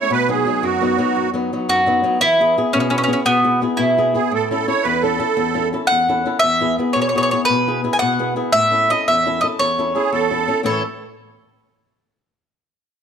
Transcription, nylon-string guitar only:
0.10 B2
0.28 F#3 B3 D#4
0.47 F#3 B3 D#4
0.63 F#2
0.81 F#3 B3 D#4
0.98 F#3 B3 D#4
1.16 F#2
1.34 F#3 B3 D#4
1.53 F#3 B3 D#4
1.69 F#2
1.86 F#3 B3 D#4
2.03 F#3 B3 D#4
2.21 E3
2.40 B3 E4 G#4
2.58 B3 E4 G#4
2.75 B2
2.91 B3 E4 G#4
3.08 B3 E4 G#4
3.25 B2
3.44 B3 E4 G#4
3.62 B3 E4 G#4
3.79 B2
3.97 B3 E4 G#4
4.14 B3 E4 G#4
4.31 A2
4.51 C#4 E4 A4
4.68 C#4 E4 A4
4.85 E2
5.03 C#4 E4 A4
5.19 C#4 E4 A4
5.37 E2
5.54 C#4 E4 A4
5.73 C#4 E4 A4
5.91 E2
6.08 C#4 E4 A4
6.26 C#4 E4 A4
6.43 E2
6.61 B3 E4 G#4
6.79 B3 E4 G#4
6.96 B2
7.15 B3 E4 G#4
7.33 B3 E4 G#4
7.50 B2
7.67 B3 E4 G#4
7.84 B3 E4 G#4
8.02 B2
8.19 B3 E4 G#4
8.36 B3 E4 G#4
8.53 A2
8.71 C#4 E4 A4
8.90 C#4 E4 A4
9.08 E2
9.26 C#4 E4 A4
9.43 C#4 E4 A4
9.60 E2
9.78 C#4 E4 A4
9.95 C#4 E4 A4
10.12 E2
10.31 C#4 E4 A4
10.48 C#4 E4 A4
10.63 A2 E3 A3 C#4 E4

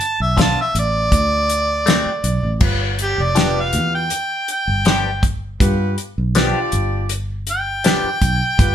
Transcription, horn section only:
2.59 B3 F4 G4 B4
3.35 B3 F4 G4 B4
5.60 B3 F4 G4 B4
6.37 D4 F4 G4 D5
8.57 B3 F4 G4 B4

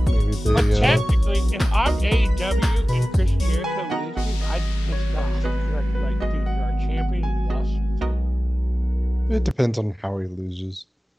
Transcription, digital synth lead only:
0.07 C#5
0.46 D#5
0.84 C#5
2.12 B4
2.51 A#4
2.89 B4
3.40 C#5
3.65 B4
3.91 A#4

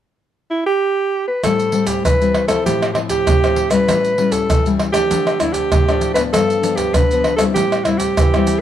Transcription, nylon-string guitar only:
1.43 A2 G3 C4 E4
1.73 G3 C4 E4
2.04 E3
2.21 G3 C4 E4
2.49 F3 C4 E4
2.66 A2
2.96 F3 C4 E4
3.27 A2
3.43 F3 C4 E4
3.71 G3 C#4 E4
3.89 A2
4.18 G3 C#4 E4
4.50 E3
4.66 G3 C#4 E4
4.93 F3 A3 D4
5.11 D3
5.41 F3 A3 D4
5.73 A2
5.88 F3 A3 D4
6.15 F3 B3 D4
6.33 G2
6.63 F3 B3 D4
6.94 D3
7.11 F3 B3 D4
7.39 G3 C4 E4
7.57 A2
7.87 G3 C4 E4
8.19 E3
8.35 G3 C4 E4

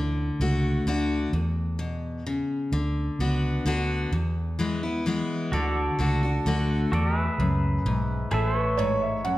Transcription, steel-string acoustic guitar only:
Already playing: D3
0.41 A3 D4 F#4
0.87 D3 A3 D4 F#4
1.33 E2
1.79 B2
2.26 C#3
2.73 D3
3.20 B3 D4 F#4
3.66 D3 B3 D4 F#4
4.12 E2
4.59 E3 G#3 B3 E4
4.83 B3 E4
5.06 E3 G#3 B3 E4
5.53 D3
5.99 D3 A3 D4 F#4
6.23 D4 F#4
6.46 D3 A3 D4 F#4
6.93 E2
7.40 F#2
7.86 G#2
8.31 A2
8.79 G#2
9.25 F#2

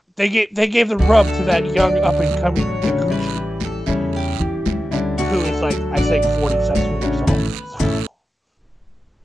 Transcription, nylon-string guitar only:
0.98 D3 A3 D4 F#4
1.77 A3 D4 F#4
2.56 D3 A3 D4 F#4
2.82 A3 D4 F#4
3.08 E3 G3 C#4 E4
3.86 G3 C#4 E4
4.65 E3 G3 C#4 E4
4.91 G3 C#4 E4
5.17 D3 A3 D4 F#4
5.95 A3 D4 F#4
6.74 D3 A3 D4 F#4
7.01 A3 D4 F#4
7.28 A3 C#4 E4
7.80 A3 C#4 E4

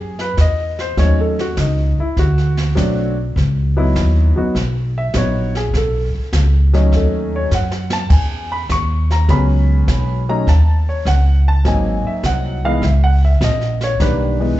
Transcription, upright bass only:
Already playing: F#2
0.37 E2
0.97 D#2
1.57 C#2
1.99 muted upright bass stroke
2.17 D2
2.77 B1
3.36 C#2
3.96 D#2
4.38 muted upright bass stroke
4.55 B1
5.14 A#1
5.74 B1
6.15 muted upright bass stroke
6.33 C#2
6.92 D#2
7.51 F#2
8.10 E2
8.69 D#2
9.28 C#2
9.88 B1
10.47 D#2
11.05 C#2
11.64 G#1
12.04 muted upright bass stroke
12.23 C2
12.82 C#2
13.41 A#1
14.00 B1

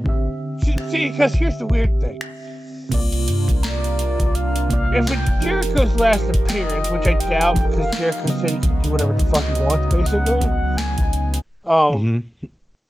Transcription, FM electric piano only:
0.04 D3 C4 G4
0.09 E5
0.75 D3 C4 G4
0.80 E5
2.89 C3 A#3 F4
2.94 D5
4.68 C3 A#3 F4
4.73 D5
5.40 F3 D#4 G4
5.45 A4
5.51 A#4
7.54 F3 D#4 G4
7.58 A4
7.65 A#4
8.25 C#3 F#3 B3
8.30 D#5
10.40 C#3 B3 F#4
10.45 D#5

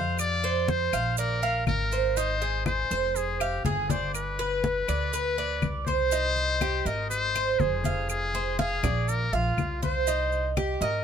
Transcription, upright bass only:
Already playing: F2
0.93 A#1
1.67 G#1
2.91 F1
3.65 G1
4.88 D2
5.62 C2
6.85 G#1
7.60 F1
8.83 A#1
9.33 A#1
9.57 C2
10.81 G#1

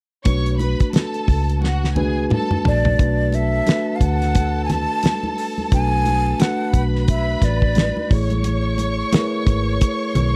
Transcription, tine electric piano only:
0.25 A3 D4 F#4 B4
1.96 A3 D4 F#4 B4
2.98 A3 D4 F#4 B4
3.66 A3 D4 F#4 B4
5.72 A3 D4 F#4 B4
6.40 A3 D4 F#4 B4
8.11 A3 E4 G#4 C#5
9.13 A3 E4 G#4 A#4
9.20 B4

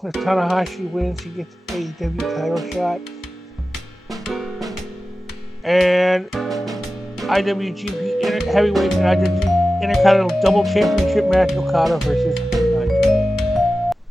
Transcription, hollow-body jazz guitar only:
0.15 G#3 B3 F#4 A#4
2.19 A#3 D4 G#4
2.24 B4
4.27 G#3 B3 F#4
4.31 A#4
6.33 A#2 G#3 B3 D4
7.20 G#3 B3 D4
8.75 D#3 F#3 C#4 F4
10.82 A3 C#4 D#4

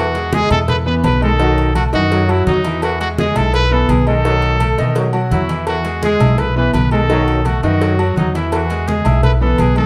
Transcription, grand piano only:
0.15 G#3 G#4 G#5
0.50 E4 E5 E6
0.86 B3 B4 B5
1.21 D#3 D#4 D#5
1.40 D#3 D#4 D#5
1.75 A3 A4 A5
1.93 D#3 D#4 D#5
2.28 F#3 F#4 F#5
2.64 E3 E4 E5
3.00 G#3 G#4 G#5
3.36 E4 E5 E6
3.71 B3 B4 B5
4.06 D#3 D#4 D#5
4.25 D#3 D#4 D#5
4.61 A3 A4 A5
4.78 D#3 D#4 D#5
5.14 F#3 F#4 F#5
5.49 E3 E4 E5
5.84 G#3 G#4 G#5
6.20 E4 E5 E6
6.56 B3 B4 B5
6.91 D#3 D#4 D#5
7.10 D#3 D#4 D#5
7.45 A3 A4 A5
7.63 D#3 D#4 D#5
7.99 F#3 F#4 F#5
8.35 E3 E4 E5
8.71 G#3 G#4 G#5
9.06 E4 E5 E6
9.41 B3 B4 B5
9.77 D#3 D#4 D#5

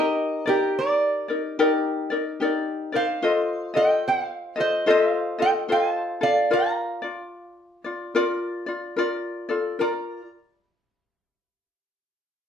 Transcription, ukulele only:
Already playing: D#4 G4 A#4
0.46 D#4 A#4 D5
1.28 D#4 A#4 D5
1.59 D#4 G4 A#4 D5
2.10 D#4 A#4 D5
2.40 D#4 G4 A#4 D5
2.92 D#4 A#4 D5
3.22 F4 A4 C5 D#5
3.74 F4 A4 D#5
4.56 F4 A4 D#5
4.86 F4 A4 C5 D#5
5.39 F4 A4 D#5
5.69 F4 A4 C5 D#5
6.21 F4 A4
6.51 F4 A#4 D5
7.02 F4 D5
7.84 F4 D5
8.15 F4 A#4 D5
8.66 F4 D5
8.96 F4 A#4 D5
9.49 F4 A4 D5
9.79 F4 A#4 D5

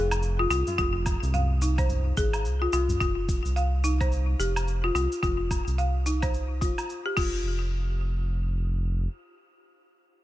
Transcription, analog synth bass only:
Already playing: F1
0.50 C2
0.79 F1
1.23 C2
2.18 G#1
2.45 C2
2.73 C2
3.01 F1
3.45 C2
4.39 F1
4.95 C2
5.23 F1
5.67 C2
6.62 F1
7.17 F1

